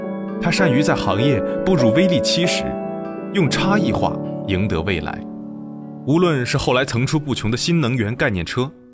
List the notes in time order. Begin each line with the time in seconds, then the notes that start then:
Already playing: A2 E3 G3 A3 E4 C#5
0.04 G3
0.31 A3
0.58 G3 D4 B4
0.90 E3
1.17 G3 C#4 A4
1.50 E3
1.79 G3 E4 C#5
2.13 A3
2.44 G3 G4 E5
2.81 E3
3.18 G3
3.45 D2
3.54 A2 E3
3.61 F#3
3.69 A3
3.77 D4
3.85 F#4
3.90 D5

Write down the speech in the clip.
他善于在行业步入微利期时，用差异化赢得未来。无论是后来层出不穷的新能源概念车。